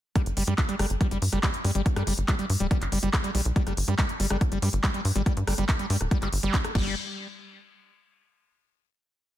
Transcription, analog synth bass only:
0.26 G1
0.37 G1
0.47 G2
0.79 G1
0.90 G1
1.11 G1
1.22 G2
1.33 G1
1.65 G2
1.75 G#1
1.96 G2
2.07 G1
2.18 G1
2.50 G2
2.60 D1
2.82 G1
2.92 G1
3.03 G1
3.35 B1
3.45 B1
3.67 G1
3.77 G1
3.88 G2
4.20 G1
4.30 G1
4.52 G1
4.62 G2
4.73 G1
5.05 G2
5.16 G#1
5.37 G2
5.47 G1
5.58 G1
5.90 G2
6.01 D1
6.22 G1
6.33 G1
6.43 G1
6.75 G1

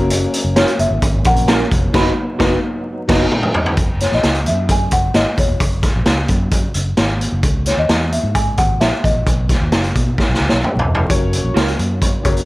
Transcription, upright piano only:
Already playing: F#3 A#3 C#4 F#4 A#4
1.25 F#3 A#3 C#4 F#4 A#4
1.92 F#3 B3 D#4 F#4 B4
2.39 F#3 B3 D#4 F#4 B4
3.08 F#3 B3 D#4 F#4 B4
11.09 C#4 F#4 A#4 C#5
12.23 C#4 F#4 G#4 C#5
12.30 A#4

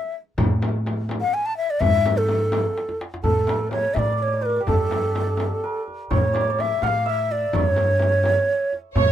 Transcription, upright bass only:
0.38 A2
1.81 G#2
3.23 A2
3.96 A2
4.68 G2
6.11 A2
6.82 A2
7.54 G2
8.96 A2

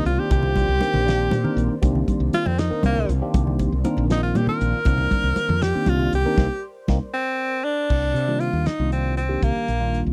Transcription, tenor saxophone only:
0.06 F4
0.19 G4
0.32 G4
2.34 F4
2.47 C4
2.59 D#4
2.85 A#3
4.12 D#4
4.23 F4
4.36 G4
4.49 A#4
5.62 G4
5.89 F4
6.15 G4
7.14 C4
7.64 D4
8.40 F4
8.67 D#4
8.92 C4
9.17 C4
9.43 A#3

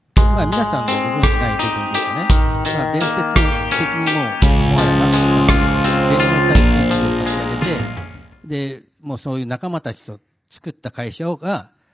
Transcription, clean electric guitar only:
0.17 G#3
0.53 G#3
0.88 C4
1.23 G4
1.59 D#4
1.95 G4
2.30 D#3
2.66 D#3
3.02 A#3
3.37 G4
3.72 C#4
4.07 G4
4.43 C#3
4.78 F3
5.13 G#3
5.50 F4
5.85 C4
6.20 F4
6.55 A#2
6.91 F3
7.26 G#3
7.62 F4
7.97 C#4
8.32 F4

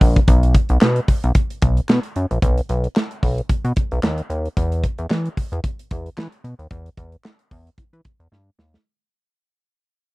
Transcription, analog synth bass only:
0.01 A#1
0.28 B1
0.70 B1
0.82 B2
1.24 B1
1.62 B1
1.89 B2
2.16 F#2
2.31 A#1
2.43 B1
2.69 B1
3.23 B1
3.49 B2
3.65 B2
3.92 B1
4.03 D#2
4.30 D#2
4.57 E2
4.99 E2
5.11 E3
5.52 E2
5.91 E2
6.18 E3
6.44 B2
6.59 D#2
6.71 E2
6.98 E2
7.51 E2
7.78 E3
7.93 E3
8.20 E2
8.32 G2
8.59 D#2

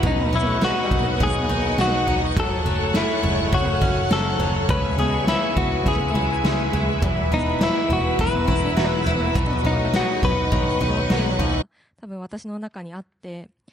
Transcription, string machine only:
Already playing: B4 F#5
0.02 D#5 C#6
2.35 A4 C#5
4.68 B4 E5 G#5
7.04 F#5 E6
9.37 D#5 C#6

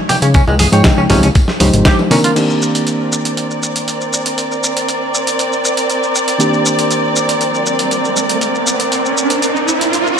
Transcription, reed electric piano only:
Already playing: F3 G#3 D#4
0.72 F3 G#3 D#4 G5
1.10 F3 G#3 C4 D#4 G4
1.60 F3 G#3 D#4 G4 C5
2.11 D#3 A#3 C4 D4 A#4
2.36 D#3 A#3 C4 D4 G4
6.39 D#3 A#3 C4 D4 G4

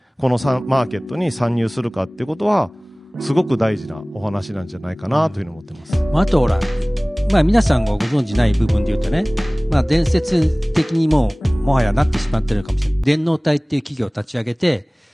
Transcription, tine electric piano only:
0.39 E2 G3 B3
0.44 D4 F#4
3.14 D3 A3 C4
3.18 E4 F#4
5.89 G3 B3 D4
5.95 F#4
8.31 G3 B3 D4 G4
8.65 A3 C4 E4
8.71 F4
8.77 F#4
11.41 G3 B3 D4
11.47 F#4

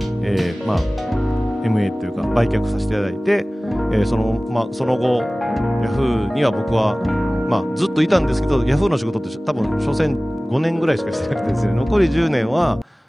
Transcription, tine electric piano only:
Already playing: G#3 B3 D#4 F#4 A#4
0.61 A#4 C#5
0.76 B4 D#5
0.98 D#5 F#5
1.09 B3 C#4 D#4
1.14 F#4 A#4
2.16 G#3 C4
2.24 D#4 F#4
2.31 A#4
3.64 G#3
3.68 B3 D#4
3.76 F4 A#4
4.83 A#4 C#5
5.04 B4 D#5
5.20 C#5 F5
5.41 F5 G#5
5.48 G#3 A#3
5.56 C#4
5.60 F4 A#4
6.30 D#5
6.53 A#4 C#5
6.90 A#4
7.01 F#3 A#3 C#4
7.07 B3 D#4 A#4
8.08 G#3 C4
8.16 D#4 F#4
8.24 A#4
9.57 G#3
9.61 B3 D#4
9.68 F4 A#4
10.76 G#4 B4
10.98 A#4 C#5
11.13 B4 D#5
11.35 C#5 F5
11.42 G#3 A#3
11.50 C#4
11.54 F4 A#4

